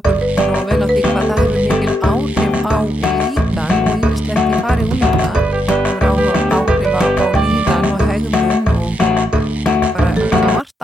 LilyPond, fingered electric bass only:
\new Staff \with { instrumentName = "Fingered electric bass" } { \clef bass \time 4/4 \key g \major \tempo 4 = 181 g,,2 d,4 d,4 | g,,2 d,4 d,4 | d,2 a,,4 a,,4 | d,2 a,,4 a,,4 |
g,,2 d,4 d,4 | g,,2 d,4 d,4 | d,2 a,,4 a,,4 | d,2 a,,4 a,,4 | }